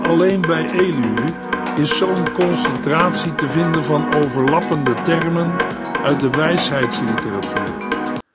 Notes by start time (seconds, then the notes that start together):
Already playing: D#3 G#3 B3 F#4
0.05 D#4, cross-stick, djembe tone, high conga, djembe bass
0.19 cabasa
0.30 kick, cabasa
0.44 cross-stick, cabasa
0.54 G#1 G#3, high conga
0.68 G#3, low conga, cabasa
0.79 D#3 B3 A#4, kick, cross-stick, djembe tone, high conga, cabasa
0.93 B3, low conga, cabasa
1.03 B1 F#4, djembe slap
1.17 F#3, cross-stick, high conga, low conga, cabasa
1.28 F#1, kick, cabasa
1.42 cabasa
1.53 cross-stick, djembe bass
1.66 djembe slap, cabasa
1.77 A#4, kick, high conga, low conga, cabasa
1.91 D#4, cross-stick, cabasa
2.02 F#4, high conga, djembe tone
2.16 B1, cabasa
2.26 kick, cross-stick, cabasa
2.41 djembe slap, cabasa
2.51 B1 B3, high conga, low conga
2.65 B3, cross-stick, djembe slap, cabasa
2.75 G#1 G#3 B3, kick, high conga, djembe tone, cabasa
2.90 G#3, cabasa
3.00 D#1 D#4, cross-stick, djembe slap
3.14 D#3, high conga, low conga, cabasa
3.25 D#2, kick, cabasa
3.39 cross-stick, cabasa
3.50 djembe tone, djembe bass
3.63 cabasa
3.74 F#4, kick, cross-stick, low conga, cabasa
3.88 B3, cabasa
3.98 D#4, djembe tone, high conga, djembe bass
4.12 cross-stick, cabasa
4.23 kick, cabasa
4.37 cabasa
4.48 G#1 G#3, cross-stick, high conga
4.61 G#3, low conga, cabasa
4.72 E3 F#3 A#3 C#4, kick, djembe tone, high conga, cabasa
4.86 F#3, cross-stick, low conga, cabasa
4.97 F#1 C#4, djembe slap
5.11 C#3, high conga, low conga, cabasa
5.21 C#2, kick, cross-stick, cabasa
5.36 cabasa
5.46 djembe bass
5.60 cross-stick, djembe slap, cabasa
5.70 E4, kick, high conga, low conga, cabasa
5.85 A#3, cabasa
5.95 C#4, cross-stick, djembe tone, high conga
6.09 F#1, cabasa
6.20 A#1, kick, cabasa
6.34 cross-stick, djembe slap, cabasa
6.45 C#2 F#3, high conga, low conga
6.57 F#1 F#3, djembe slap, high conga, cabasa
6.69 G#1 D#3 G#3 B3, kick, djembe tone, high conga, cabasa
6.83 G#3, cross-stick, cabasa
6.93 D#1 D#4, open hi-hat, djembe slap
7.07 D#3, high conga, low conga, cabasa
7.18 D#2, kick, cross-stick, cabasa
7.32 cabasa
7.43 open hi-hat, djembe tone, djembe bass
7.57 cross-stick, cabasa
7.67 F#4, kick, low conga, cabasa
7.81 B3, cabasa
7.92 D#4, cross-stick, open hi-hat, djembe tone, high conga, djembe bass
8.06 cabasa
8.16 kick, cabasa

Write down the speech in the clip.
alleen bij Elihu is zo'n concentratie te vinden van overlappende termen uit de wijsheidsliteratuur.